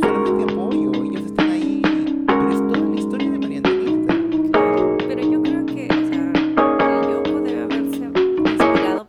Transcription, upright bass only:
X:1
M:5/4
L:1/8
Q:1/4=133
K:F#
V:1 name="Upright bass" clef=bass
F,,,2 F,,,3 F,,,4 z | F,,, F,,, F,,4 z A,,,3 | B,,,2 B,,,3 B,,,4 z | F,,, F,,, F,,4 z A,,, G,,, F,,, |]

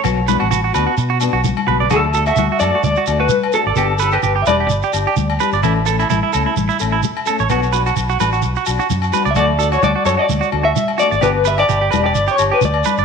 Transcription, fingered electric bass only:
X:1
M:4/4
L:1/16
Q:"Swing 16ths" 1/4=129
K:D
V:1 name="Fingered electric bass" clef=bass
B,,,3 A,,,3 D,, z B,,3 B,,,2 z B,,,2 | D,,4 D,, z F,, z D,, z D,,2 z3 ^G,,, | G,,,4 G,,,2 E,,,2 G,,, z G,,, z D,,2 z G,,, | A,,,4 A,,, z C,, z A,,, z A,,,2 z3 A,,, |
B,,,4 B,,,2 A,,,2 B,,, z B,,, z F,,2 z C,, | D,,4 D,, z F,, z D,, z D,,2 z3 ^G,,, | G,,,4 G,,,2 E,,,2 G,,, z G,,, z D,,2 z G,,, |]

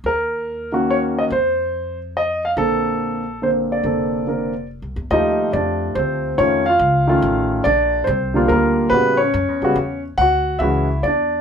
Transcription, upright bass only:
X:1
M:3/4
L:1/8
Q:"Swing" 1/4=142
K:Bb
V:1 name="Upright bass" clef=bass
E,,6 | F,,6 | B,,,6 | F,,,4- (3F,,, C,, =E,, |
E,,2 F,,2 D,,2 | F,,2 ^C,,2 A,,,2 | B,,,2 C,,2 D,,2 | A,,2 (3^F,, =E,, ^C,, E,,2 |
D,,2 ^C,,2 =E,,2 |]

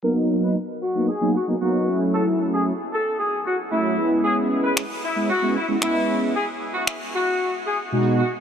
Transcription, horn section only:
X:1
M:4/4
L:1/16
Q:1/4=114
K:B
V:1 name="Horn section"
A z2 B z2 F2 G2 F z F3 z | =A z2 G z2 A2 G2 F z E3 z | G z2 B z2 E2 F2 E z E3 z | G z2 F z2 F3 z G z3 F z |]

